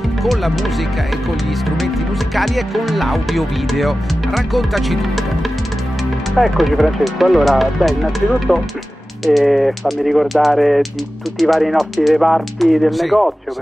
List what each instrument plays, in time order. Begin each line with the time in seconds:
Already playing: analog synth pad G3 G4
0.04 detuned saw bass G1, analog synth pad E3 A#3 C4, synth arpeggio sound A#3, kick
0.18 synth arpeggio sound G3, cross-stick
0.31 kick, closed hi-hat
0.45 synth arpeggio sound E3
0.58 synth arpeggio sound C4, closed hi-hat
0.65 cross-stick
0.72 synth arpeggio sound A#3
0.85 synth arpeggio sound G3
0.99 kick
1.12 synth arpeggio sound C4, cross-stick
1.26 synth arpeggio sound A#3, kick, cross-stick
1.39 detuned saw bass C2, synth arpeggio sound G3, closed hi-hat
1.66 synth arpeggio sound E3, cross-stick
1.80 synth arpeggio sound C4, closed hi-hat
1.94 detuned saw bass G1, synth arpeggio sound A#3
2.07 synth arpeggio sound G3
2.21 analog synth pad D4, kick, cross-stick, closed hi-hat
2.34 synth arpeggio sound C4
2.48 synth arpeggio sound A#3, kick, closed hi-hat
2.61 synth arpeggio sound G3
2.75 cross-stick
2.88 synth arpeggio sound E3, closed hi-hat
3.02 detuned saw bass G1, synth arpeggio sound C4
3.15 synth arpeggio sound A#3, kick, cross-stick
3.29 synth arpeggio sound G3, cross-stick, closed hi-hat
3.56 synth arpeggio sound C4, kick
3.69 synth arpeggio sound A#3, cross-stick, closed hi-hat
3.83 detuned saw bass A#1, synth arpeggio sound G3
4.10 synth arpeggio sound E3, kick, closed hi-hat
4.23 synth arpeggio sound C4, cross-stick
4.37 detuned saw bass G1, analog synth pad E3 G3 A3 C4 G4, synth arpeggio sound A3, kick, closed hi-hat
4.50 synth arpeggio sound G3
4.64 kick, cross-stick
4.77 synth arpeggio sound C4, closed hi-hat
4.91 synth arpeggio sound A3
5.05 synth arpeggio sound G3
5.18 cross-stick, closed hi-hat
5.31 synth arpeggio sound E3, kick
5.45 synth arpeggio sound C4, cross-stick
5.58 synth arpeggio sound A3, kick, closed hi-hat
5.65 closed hi-hat
5.72 detuned saw bass C2, synth arpeggio sound G3, cross-stick, closed hi-hat
5.79 closed hi-hat
5.99 synth arpeggio sound C4, closed hi-hat
6.13 synth arpeggio sound A3, cross-stick
6.26 detuned saw bass G1, synth arpeggio sound G3, closed hi-hat
6.53 synth arpeggio sound E3, analog synth pad F#4
6.60 cross-stick
6.66 synth arpeggio sound C4, kick
6.80 synth arpeggio sound A3, kick
6.94 synth arpeggio sound G3
7.07 closed hi-hat
7.21 synth arpeggio sound C4, cross-stick
7.34 detuned saw bass G1, synth arpeggio sound A3
7.48 synth arpeggio sound G3, closed hi-hat
7.61 cross-stick
7.75 synth arpeggio sound E3
7.88 detuned saw bass G1, synth arpeggio sound C4, kick, closed hi-hat
8.02 synth arpeggio sound A3
8.15 synth arpeggio sound G3, cross-stick, closed hi-hat
8.42 synth arpeggio sound C4
8.56 detuned saw bass G1, synth arpeggio sound A3
8.69 analog synth pad A#2 G3 A3 D4 G4, closed hi-hat
8.83 closed hi-hat
9.10 closed hi-hat
9.23 closed hi-hat
9.37 closed hi-hat
9.77 closed hi-hat
9.91 closed hi-hat
10.31 closed hi-hat
10.45 closed hi-hat
10.85 closed hi-hat
10.99 closed hi-hat
11.26 closed hi-hat
11.39 closed hi-hat
11.53 closed hi-hat
11.80 closed hi-hat
11.94 closed hi-hat
12.07 closed hi-hat
12.48 closed hi-hat
12.61 closed hi-hat